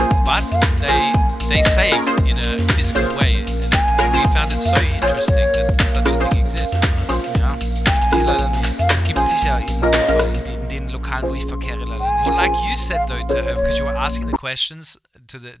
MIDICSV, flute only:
0, 0, Header, 1, 2, 480
1, 0, Start_track
1, 0, Key_signature, -5, "minor"
1, 0, Tempo, 517241
1, 100, Time_signature, 4, 2, 24, 8
1, 13328, End_track
2, 0, Start_track
2, 0, Title_t, "Flute"
2, 0, Program_c, 0, 73
2, 0, Note_on_c, 0, 80, 102
2, 300, Note_off_c, 0, 80, 0
2, 479, Note_on_c, 0, 77, 88
2, 571, Note_off_c, 0, 77, 0
2, 820, Note_on_c, 0, 80, 100
2, 1199, Note_off_c, 0, 80, 0
2, 1439, Note_on_c, 0, 75, 95
2, 1781, Note_off_c, 0, 75, 0
2, 3461, Note_on_c, 0, 80, 101
2, 4140, Note_off_c, 0, 80, 0
2, 4319, Note_on_c, 0, 77, 90
2, 4411, Note_off_c, 0, 77, 0
2, 4661, Note_on_c, 0, 73, 92
2, 4750, Note_off_c, 0, 73, 0
2, 4800, Note_on_c, 0, 73, 78
2, 4864, Note_off_c, 0, 73, 0
2, 4901, Note_on_c, 0, 73, 93
2, 5279, Note_off_c, 0, 73, 0
2, 7301, Note_on_c, 0, 80, 99
2, 7980, Note_off_c, 0, 80, 0
2, 8160, Note_on_c, 0, 77, 91
2, 8251, Note_off_c, 0, 77, 0
2, 8501, Note_on_c, 0, 80, 102
2, 8879, Note_off_c, 0, 80, 0
2, 9119, Note_on_c, 0, 75, 94
2, 9461, Note_off_c, 0, 75, 0
2, 11140, Note_on_c, 0, 80, 95
2, 11820, Note_off_c, 0, 80, 0
2, 11999, Note_on_c, 0, 77, 90
2, 12091, Note_off_c, 0, 77, 0
2, 12340, Note_on_c, 0, 73, 88
2, 12429, Note_off_c, 0, 73, 0
2, 12478, Note_on_c, 0, 73, 75
2, 12544, Note_off_c, 0, 73, 0
2, 12580, Note_on_c, 0, 73, 86
2, 12959, Note_off_c, 0, 73, 0
2, 13328, End_track
0, 0, End_of_file